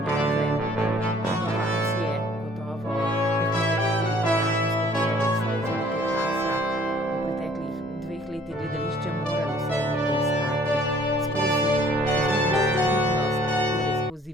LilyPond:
<<
  \new Staff \with { instrumentName = "Trumpet section" } { \time 4/4 \key d \major \tempo 4 = 85 d''8. a'16 \tuplet 3/2 { a'8 a'8 fis'8 } a'4. r8 | cis''4 \tuplet 3/2 { e''8 g''8 fis''8 } e''4 \tuplet 3/2 { cis''8 cis''8 b'8 } | c''2.~ c''8 r8 | a'4 \tuplet 3/2 { d''8 fis''8 e''8 } d''4 d''4 |
d''4 \tuplet 3/2 { fis''8 a''8 g''8 } fis''4 fis''4 | }
  \new Staff \with { instrumentName = "French horn section" } { \time 4/4 \key d \major d'8. a16 \tuplet 3/2 { a8 a8 fis8 } a4. r8 | cis'4 \tuplet 3/2 { e'8 g'8 fis'8 } e'4 \tuplet 3/2 { cis'8 cis'8 b8 } | c'2.~ c'8 r8 | a4 \tuplet 3/2 { d'8 fis'8 e'8 } d'4 d'4 |
d'4 \tuplet 3/2 { fis'8 a'8 g'8 } fis'4 fis'4 | }
  \new Staff \with { instrumentName = "Pipe organ" } { \clef bass \time 4/4 \key d \major << { <fis d'>1 | <e e'>1~ | <e e'>1 | <d fis'>1 |
<d fis'>1 | } \\ { <a, a>1~ | <a, a>1 | <g, c'>1 | <a, d'>1 |
<a, d'>1 | } >> }
  \new Staff \with { instrumentName = "Trombone section" } { \clef bass \time 4/4 \key d \major d8. a,16 \tuplet 3/2 { a,8 a,8 fis,8 } a,4. r8 | <e e'>4 <e e'>4 <e e'>4 <e e'>4 | <e e'>2.~ <e e'>8 r8 | <fis d'>1 |
<fis d'>1 | }
  \new Staff \with { instrumentName = "Tuba" } { \clef bass \time 4/4 \key d \major d,8. a,,16 \tuplet 3/2 { a,,8 a,,8 fis,,8 } a,,4. r8 | a,,2. a,,4 | c,2.~ c,8 r8 | d,1 |
d,1 | }
>>